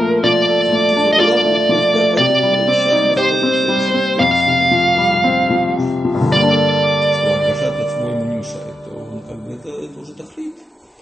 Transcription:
0, 0, Header, 1, 3, 480
1, 0, Start_track
1, 0, Key_signature, -2, "minor"
1, 0, Tempo, 966184
1, 1077, Tempo, 1008403
1, 1078, Time_signature, 4, 2, 24, 8
1, 2037, Tempo, 1065719
1, 2997, Tempo, 1100917
1, 4730, End_track
2, 0, Start_track
2, 0, Title_t, "Lead electric guitar"
2, 0, Program_c, 0, 29
2, 0, Note_on_c, 0, 70, 65
2, 118, Note_on_c, 0, 74, 70
2, 137, Note_off_c, 0, 70, 0
2, 558, Note_off_c, 0, 74, 0
2, 559, Note_on_c, 0, 75, 52
2, 593, Note_off_c, 0, 75, 0
2, 595, Note_on_c, 0, 74, 70
2, 1059, Note_off_c, 0, 74, 0
2, 1079, Note_on_c, 0, 74, 80
2, 1534, Note_off_c, 0, 74, 0
2, 1555, Note_on_c, 0, 72, 67
2, 2040, Note_on_c, 0, 77, 69
2, 2053, Note_off_c, 0, 72, 0
2, 2736, Note_off_c, 0, 77, 0
2, 3000, Note_on_c, 0, 74, 58
2, 4437, Note_off_c, 0, 74, 0
2, 4730, End_track
3, 0, Start_track
3, 0, Title_t, "Grand piano"
3, 0, Program_c, 1, 0
3, 0, Control_c, 1, 64, 127
3, 0, Note_on_c, 1, 46, 55
3, 0, Note_on_c, 1, 53, 45
3, 0, Note_on_c, 1, 57, 44
3, 0, Note_on_c, 1, 62, 44
3, 0, Note_on_c, 1, 65, 44
3, 1, Note_off_c, 1, 57, 0
3, 1, Note_on_c, 1, 57, 39
3, 111, Note_off_c, 1, 53, 0
3, 119, Note_on_c, 1, 53, 48
3, 238, Note_on_c, 1, 69, 42
3, 350, Note_off_c, 1, 57, 0
3, 357, Note_on_c, 1, 57, 39
3, 453, Note_off_c, 1, 62, 0
3, 479, Note_on_c, 1, 62, 39
3, 574, Note_off_c, 1, 65, 0
3, 598, Note_on_c, 1, 65, 45
3, 709, Note_off_c, 1, 57, 0
3, 717, Note_on_c, 1, 57, 45
3, 832, Note_off_c, 1, 53, 0
3, 840, Note_on_c, 1, 53, 42
3, 953, Note_off_c, 1, 57, 0
3, 960, Note_on_c, 1, 57, 41
3, 1060, Note_off_c, 1, 46, 0
3, 1060, Note_off_c, 1, 69, 0
3, 1063, Note_off_c, 1, 62, 0
3, 1066, Note_off_c, 1, 65, 0
3, 1073, Note_off_c, 1, 53, 0
3, 1076, Note_off_c, 1, 57, 0
3, 1082, Note_on_c, 1, 48, 51
3, 1084, Control_c, 1, 64, 0
3, 1172, Control_c, 1, 64, 127
3, 1200, Note_on_c, 1, 55, 38
3, 1319, Note_on_c, 1, 60, 42
3, 1437, Note_on_c, 1, 63, 43
3, 1559, Note_on_c, 1, 67, 46
3, 1670, Note_off_c, 1, 60, 0
3, 1677, Note_on_c, 1, 60, 48
3, 1791, Note_off_c, 1, 55, 0
3, 1798, Note_on_c, 1, 55, 41
3, 1913, Note_off_c, 1, 60, 0
3, 1920, Note_on_c, 1, 60, 39
3, 2021, Note_off_c, 1, 48, 0
3, 2022, Note_off_c, 1, 63, 0
3, 2027, Note_off_c, 1, 67, 0
3, 2033, Note_off_c, 1, 55, 0
3, 2037, Note_off_c, 1, 60, 0
3, 2042, Note_on_c, 1, 41, 51
3, 2043, Control_c, 1, 64, 0
3, 2126, Control_c, 1, 64, 127
3, 2161, Note_on_c, 1, 48, 36
3, 2275, Note_on_c, 1, 53, 38
3, 2395, Note_on_c, 1, 55, 43
3, 2512, Note_on_c, 1, 60, 47
3, 2624, Note_off_c, 1, 53, 0
3, 2631, Note_on_c, 1, 53, 42
3, 2746, Note_off_c, 1, 48, 0
3, 2753, Note_on_c, 1, 48, 38
3, 2869, Note_off_c, 1, 53, 0
3, 2876, Note_on_c, 1, 53, 41
3, 2920, Note_on_c, 1, 43, 46
3, 2951, Note_on_c, 1, 50, 42
3, 2976, Note_off_c, 1, 55, 0
3, 2983, Note_off_c, 1, 41, 0
3, 2983, Note_on_c, 1, 55, 42
3, 2984, Note_off_c, 1, 60, 0
3, 2991, Note_off_c, 1, 48, 0
3, 2995, Note_off_c, 1, 53, 0
3, 3005, Control_c, 1, 64, 0
3, 3014, Note_on_c, 1, 58, 39
3, 3046, Note_on_c, 1, 62, 40
3, 3076, Note_on_c, 1, 69, 45
3, 3079, Control_c, 1, 64, 127
3, 4359, Note_off_c, 1, 43, 0
3, 4389, Note_off_c, 1, 50, 0
3, 4419, Note_off_c, 1, 55, 0
3, 4450, Note_off_c, 1, 58, 0
3, 4482, Note_off_c, 1, 62, 0
3, 4512, Note_off_c, 1, 69, 0
3, 4730, End_track
0, 0, End_of_file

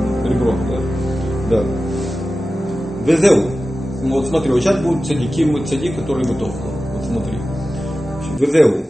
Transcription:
0, 0, Header, 1, 4, 480
1, 0, Start_track
1, 0, Key_signature, -3, "minor"
1, 0, Tempo, 500000
1, 8040, End_track
2, 0, Start_track
2, 0, Title_t, "Analog synth pad"
2, 0, Program_c, 0, 89
2, 0, Note_on_c, 0, 53, 85
2, 0, Note_on_c, 0, 60, 70
2, 0, Note_on_c, 0, 67, 83
2, 3062, Note_off_c, 0, 53, 0
2, 3066, Note_on_c, 0, 48, 76
2, 4539, Note_on_c, 0, 55, 75
2, 4629, Note_off_c, 0, 67, 0
2, 5378, Note_off_c, 0, 60, 0
2, 6736, Note_on_c, 0, 74, 68
2, 8040, Note_off_c, 0, 48, 0
2, 8040, Note_off_c, 0, 55, 0
2, 8040, Note_off_c, 0, 74, 0
2, 8040, End_track
3, 0, Start_track
3, 0, Title_t, "Synth drone"
3, 0, Program_c, 1, 95
3, 3072, Note_on_c, 1, 51, 74
3, 8040, Note_off_c, 1, 51, 0
3, 8040, End_track
4, 0, Start_track
4, 0, Title_t, "Synth drone"
4, 0, Program_c, 2, 95
4, 0, Note_on_c, 2, 36, 71
4, 0, Note_on_c, 2, 43, 70
4, 3058, Note_off_c, 2, 43, 0
4, 3059, Note_off_c, 2, 36, 0
4, 3070, Note_on_c, 2, 36, 70
4, 3070, Note_on_c, 2, 43, 69
4, 8040, Note_off_c, 2, 36, 0
4, 8040, Note_off_c, 2, 43, 0
4, 8040, End_track
0, 0, End_of_file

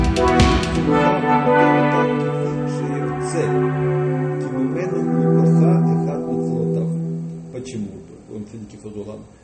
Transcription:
0, 0, Header, 1, 4, 480
1, 0, Start_track
1, 0, Key_signature, 1, "minor"
1, 0, Tempo, 500000
1, 8231, End_track
2, 0, Start_track
2, 0, Title_t, "Analog polysynth"
2, 0, Program_c, 0, 90
2, 153, Note_on_c, 0, 59, 86
2, 154, Note_on_c, 0, 64, 82
2, 154, Note_on_c, 0, 66, 97
2, 554, Note_off_c, 0, 59, 0
2, 554, Note_off_c, 0, 64, 0
2, 554, Note_off_c, 0, 66, 0
2, 834, Note_on_c, 0, 62, 83
2, 835, Note_on_c, 0, 59, 90
2, 835, Note_on_c, 0, 69, 103
2, 1034, Note_off_c, 0, 62, 0
2, 1035, Note_off_c, 0, 59, 0
2, 1035, Note_off_c, 0, 69, 0
2, 1173, Note_on_c, 0, 59, 90
2, 1174, Note_on_c, 0, 62, 81
2, 1174, Note_on_c, 0, 69, 97
2, 1307, Note_off_c, 0, 59, 0
2, 1307, Note_off_c, 0, 69, 0
2, 1308, Note_off_c, 0, 62, 0
2, 1402, Note_on_c, 0, 62, 80
2, 1403, Note_on_c, 0, 59, 90
2, 1403, Note_on_c, 0, 71, 97
2, 1935, Note_off_c, 0, 62, 0
2, 1936, Note_off_c, 0, 59, 0
2, 1936, Note_off_c, 0, 71, 0
2, 8231, End_track
3, 0, Start_track
3, 0, Title_t, "String machine"
3, 0, Program_c, 1, 50
3, 0, Note_on_c, 1, 52, 80
3, 0, Note_on_c, 1, 55, 88
3, 0, Note_on_c, 1, 59, 73
3, 798, Note_off_c, 1, 55, 0
3, 815, Note_off_c, 1, 52, 0
3, 834, Note_on_c, 1, 50, 82
3, 835, Note_on_c, 1, 69, 88
3, 2610, Note_off_c, 1, 59, 0
3, 2630, Note_off_c, 1, 50, 0
3, 2630, Note_off_c, 1, 69, 0
3, 2648, Note_on_c, 1, 50, 78
3, 2648, Note_on_c, 1, 60, 74
3, 2648, Note_on_c, 1, 66, 84
3, 4444, Note_off_c, 1, 50, 0
3, 4444, Note_off_c, 1, 60, 0
3, 4444, Note_off_c, 1, 66, 0
3, 4463, Note_on_c, 1, 52, 81
3, 4464, Note_on_c, 1, 59, 72
3, 4464, Note_on_c, 1, 67, 87
3, 7348, Note_off_c, 1, 52, 0
3, 7349, Note_off_c, 1, 59, 0
3, 7349, Note_off_c, 1, 67, 0
3, 8231, End_track
4, 0, Start_track
4, 0, Title_t, "Drums"
4, 42, Note_on_c, 9, 42, 53
4, 138, Note_off_c, 9, 42, 0
4, 157, Note_on_c, 9, 42, 69
4, 253, Note_off_c, 9, 42, 0
4, 267, Note_on_c, 9, 42, 52
4, 363, Note_off_c, 9, 42, 0
4, 381, Note_on_c, 9, 36, 108
4, 381, Note_on_c, 9, 42, 68
4, 383, Note_on_c, 9, 38, 107
4, 477, Note_off_c, 9, 36, 0
4, 477, Note_off_c, 9, 42, 0
4, 479, Note_off_c, 9, 38, 0
4, 494, Note_on_c, 9, 42, 53
4, 590, Note_off_c, 9, 42, 0
4, 606, Note_on_c, 9, 42, 69
4, 702, Note_off_c, 9, 42, 0
4, 722, Note_on_c, 9, 42, 51
4, 818, Note_off_c, 9, 42, 0
4, 8231, End_track
0, 0, End_of_file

